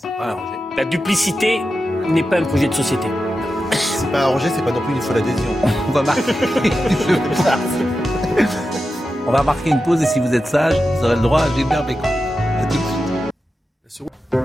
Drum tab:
CC |--------|--------|--------|----x---|
HH |--------|--------|x-x-x-x-|x-x-----|
SD |--------|--------|--------|--------|
BD |--------|--------|o---o---|o---o---|

CC |--------|
HH |x-x-x-x-|
SD |--o---o-|
BD |o---o---|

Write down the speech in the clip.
pas un rejet. La duplicité n'est pas un projet de société. Non. C'est pas un rejet, c'est pas non plus une folle adhésion. On va marquer. On va marquer une pause et si vous êtes sage, vous aurez le droit à Gilbert Bécaud. A tout de suite.